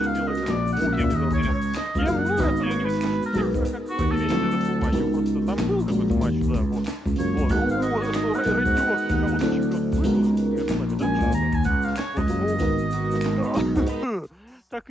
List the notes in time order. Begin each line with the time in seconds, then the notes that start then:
Already playing: C#2 G#3 B3 D#4 F#4 A#4
0.03 F5, shaker
0.15 closed hi-hat, shaker
0.27 D#5
0.35 snare, shaker
0.46 A#1 D5, finger snap, snare, clap, closed hi-hat, shaker
0.67 shaker
0.73 F#5, closed hi-hat
0.78 A#1 G#3 C#4 D4 F#4 A#4, shaker
0.93 E5, closed hi-hat
0.99 A#2, kick, snare, shaker
1.10 D#2, closed hi-hat, shaker
1.15 D#5
1.31 C#5, kick, shaker
1.42 C#2, kick, closed hi-hat, shaker
1.55 C#5
1.62 closed hi-hat, shaker
1.74 D#5, finger snap, snare, clap, closed hi-hat, shaker
1.95 C#2 F5, kick, shaker
2.05 F#1 G#3 C#4 F4 F#4 A#4, closed hi-hat, shaker
2.19 F#5
2.26 closed hi-hat, shaker
2.37 G#1 G#3 B3 D#4 F#4 B4, kick, closed hi-hat, shaker
2.41 D#5
2.56 shaker
2.63 C#5
2.70 closed hi-hat, shaker
2.85 B4, closed hi-hat
2.90 snare, shaker
3.01 finger snap, snare, clap, closed hi-hat, shaker
3.22 A#4, shaker
3.33 B1 G#3 B3 D#4 F#4 G#4, open hi-hat, shaker
3.43 A#4
3.53 G#2, kick, closed hi-hat, shaker
3.65 closed hi-hat, shaker
3.87 F#4, shaker
3.98 D#2, kick, closed hi-hat, shaker
4.11 A4
4.17 shaker
4.28 D2 F3 C4 D4 E4 A4, finger snap, snare, clap, closed hi-hat, shaker
4.35 F#3
4.51 shaker
4.61 closed hi-hat, shaker
4.81 kick, snare, closed hi-hat, shaker
4.92 C#2 G#3 B3 D#4 F#4 A#4, closed hi-hat, shaker
5.14 shaker
5.26 closed hi-hat, shaker
5.47 snare, shaker
5.58 A#1, finger snap, snare, clap, closed hi-hat, shaker
5.79 shaker
5.88 A#1 G#3 C#4 D4 F#4 A#4, closed hi-hat, shaker
6.08 A#2, kick, closed hi-hat, shaker
6.21 D#2, closed hi-hat, shaker
6.41 kick, shaker
6.54 C#2, kick, closed hi-hat, shaker
6.73 snare, closed hi-hat, shaker
6.84 finger snap, snare, clap, closed hi-hat, shaker
7.06 C#2, kick, shaker
7.16 F#1 G#3 C#4 F4 F#4 A#4 C#5, closed hi-hat, shaker
7.37 kick, shaker
7.49 G#1 G#3 A#3 D#4 F#4 A#4 F#5, kick, closed hi-hat, shaker
7.57 B3
7.69 F5, shaker
7.82 B3 D#4 F#4 D#5, closed hi-hat, shaker
8.02 C#5, snare, shaker
8.13 D#5, finger snap, snare, clap, closed hi-hat, shaker
8.33 G#3 B3 D#4 F#5, shaker
8.43 B1 G#3 B3 D#4 F#4, closed hi-hat, shaker
8.48 A#4
8.65 G#2 B3 D#4 F#4, kick, snare, shaker
8.77 G#3 B3 D#4, closed hi-hat, shaker
8.97 shaker
9.09 D#2, kick, closed hi-hat, shaker
9.28 closed hi-hat, shaker
9.39 D2 F#3 C4 D4, finger snap, snare, clap, closed hi-hat, shaker
9.43 E4 A4
9.62 shaker
9.72 closed hi-hat, shaker
9.92 kick, snare, closed hi-hat, shaker
10.04 C#2 G#3 B3 D#4 F#4 A#4, closed hi-hat, shaker
10.23 shaker
10.37 closed hi-hat, shaker
10.57 snare, shaker
10.68 A#1, finger snap, snare, clap, closed hi-hat, shaker
10.89 shaker
10.99 A#1 G#3 C#4 D4 F#4 A#4 G#5, closed hi-hat, shaker
11.21 A#2, kick, snare, shaker
11.32 D#2 A#5, closed hi-hat, shaker
11.52 G#5, kick, shaker
11.64 C#2 F#5, kick, closed hi-hat, shaker
11.82 F5, shaker
11.87 snare
11.96 C#5, finger snap, snare, clap, closed hi-hat, shaker
12.16 C#2 D#5, kick, shaker
12.27 F#1 G#3 C#4 F4 F#4 A#4, closed hi-hat, shaker
12.47 closed hi-hat, shaker
12.59 G#1 G#3 B3 D#4 F#4 A#4, kick, closed hi-hat, shaker
12.78 shaker
12.90 B3 D#4 F#4, closed hi-hat, shaker
13.11 snare, shaker
13.21 finger snap, closed hi-hat, shaker
13.25 snare, clap
13.43 G#3 B3 D#4, shaker
13.54 B1 G#3 B3 D#4 F#4 A#4, closed hi-hat, shaker
13.75 G#2 B3 D#4 F#4, kick, snare, shaker
13.86 G#3 B3 D#4, closed hi-hat, shaker